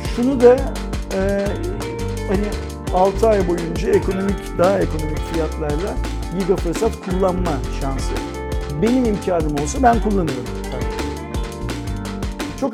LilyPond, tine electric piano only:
\new Staff \with { instrumentName = "Tine electric piano" } { \time 4/4 \key g \dorian \tempo 4 = 170 <g d' f' a' bes'>4. <g d' f' a' bes'>2~ <g d' f' a' bes'>8 | <g d' f' a' bes'>4. <g d' f' a' bes'>4 <g bes d' f' a'>4. | <g d' f' a' bes'>4. <g bes d' f' a'>4. <g d' f' a' bes'>8 <g d' f' a' bes'>8 | <f c' d' g' a'>4. <f c' d' g' a'>4 <f c' d' g' a'>4. |
<f c' d' g' a'>4. <f c' d' g' a'>2~ <f c' d' g' a'>8 | <f c' d' g' a'>4. <f c' d' g' a'>4 <f c' d' g' a'>4. | <f c' d' g' a'>4. <f c' d' g' a'>2~ <f c' d' g' a'>8 | <g d' f' a' bes'>4. <g d' f' a' bes'>4 <g bes d' f' a'>4. |
<g d' f' a' bes'>4. <g d' f' a' bes'>2~ <g d' f' a' bes'>8 | }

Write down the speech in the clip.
Şunu da e, hani 6 ay boyunca ekonomik daha ekonomik fiyatlarla giga fırsat kullanma şansı. Benim imkanım olsa ben kullanırım. Ben de. Çok